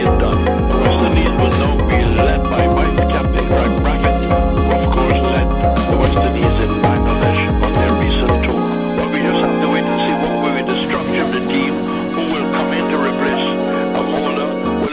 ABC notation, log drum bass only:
X:1
M:4/4
L:1/16
Q:1/4=113
K:Ebdor
V:1 name="Log drum bass" clef=bass
E,,2 E,,4 E,,2 C,, z E,, E,, z C,, E,, E,, | D,,3 D,,3 D,,4 C,,4 B,,,2 | D,,2 D,,4 D,,4 C,,2 z D,, D,,2 | G,,3 G,,3 G,,4 E,,4 D,,2 |
z16 | z16 | z16 |]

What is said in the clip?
had done. The West Indies will now be led by Vice Captain Craig Brathwaite, who of course led the West Indies in Bangladesh on their recent tour. Well, we just have to wait and see what will be the structure of the team, who will come in to replace um, Holder. Will